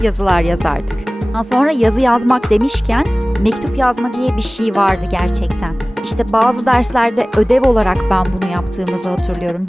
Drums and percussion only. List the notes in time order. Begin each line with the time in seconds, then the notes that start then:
0.00 high bongo
0.15 shaker
0.29 finger snap, kick, cross-stick, shaker
0.45 high bongo, shaker
0.60 kick, low conga, shaker
0.76 shaker
0.91 finger snap, cross-stick, low bongo, low conga, shaker
1.07 finger snap, cross-stick, low bongo, shaker
1.21 kick, high bongo, shaker
1.38 shaker
1.52 finger snap, cross-stick, shaker
1.68 high bongo, shaker
1.83 kick, low conga, shaker
1.99 low bongo, shaker
2.13 shaker
2.29 low bongo, shaker
2.43 finger snap, kick, cross-stick, clap, high bongo, shaker
2.60 shaker
2.74 finger snap, cross-stick, open hi-hat, shaker
2.90 high bongo, shaker
3.05 kick, low conga, shaker
3.21 shaker
3.35 finger snap, cross-stick, low bongo, low conga, shaker
3.52 finger snap, cross-stick, low bongo, shaker
3.66 kick, high bongo, shaker
3.83 shaker
3.97 shaker
4.13 high bongo, shaker
4.28 kick, low conga, shaker
4.44 low bongo, shaker
4.58 shaker
4.74 low bongo, shaker
4.88 finger snap, kick, cross-stick, clap, high bongo, shaker
5.05 shaker
5.19 finger snap, cross-stick, open hi-hat, shaker
5.35 high bongo, shaker
5.50 kick, low conga, shaker
5.66 shaker
5.80 finger snap, cross-stick, low bongo, low conga, shaker
5.97 finger snap, cross-stick, low bongo, shaker
6.11 kick, high bongo, shaker
6.28 shaker
6.42 finger snap, cross-stick, shaker
6.58 high bongo, shaker
6.73 kick, low conga, shaker
6.89 low bongo, shaker
7.03 shaker
7.19 low bongo, shaker
7.33 finger snap, kick, cross-stick, clap, high bongo, shaker
7.50 shaker
7.64 finger snap, cross-stick, open hi-hat, shaker
7.80 high bongo, shaker
7.95 kick, low conga, shaker
8.10 shaker
8.25 finger snap, cross-stick, low bongo, low conga, shaker
8.42 finger snap, cross-stick, low bongo, shaker
8.56 kick, high bongo, shaker
8.73 shaker
8.87 open hi-hat, shaker
9.03 high bongo, shaker
9.18 kick, low conga, shaker
9.34 low bongo, shaker
9.48 shaker